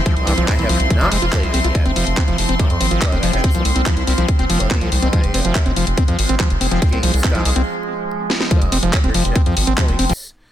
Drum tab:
HH |xxoxxxoxxxoxxxox|xxoxxxoxxxoxxxox|xxoxxxoxxxoxxxox|xxoxxxoxxxoxxxox|
CP |----x-------x---|----x-------x---|----x-------x---|----x-------x---|
SD |----------------|----------------|----------------|----------------|
BD |o---o---o---o---|o---o---o---o---|o---o---o---o---|o---o---o---o---|

HH |xxoxxxox--------|xxoxxxoxxxoxxxox|
CP |----x-----------|----x-------x---|
SD |--------------oo|----------------|
BD |o---o-----------|o---o---o---o---|